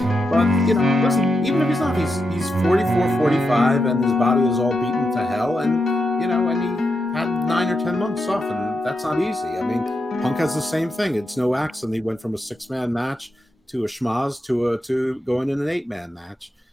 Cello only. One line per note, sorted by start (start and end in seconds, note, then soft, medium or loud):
0.00 0.30 G#2 medium
0.34 0.75 F#2 medium
0.80 1.00 C#3 medium
1.14 1.35 F#3 medium
1.49 1.80 C#3 medium
1.84 2.19 F2 medium
2.18 2.38 F#2 medium
2.53 2.73 F#2 medium
2.86 3.07 A#2 medium
3.21 3.52 C#3 medium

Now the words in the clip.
but you know, listen, even if he's not, he's he's 44, 45, and his body is all beaten to hell. And you know, and he had nine or ten months off, and that's not easy. I mean, Punk has the same thing. It's no accident he went from a six man match to a schmaz to a to going in an eight man match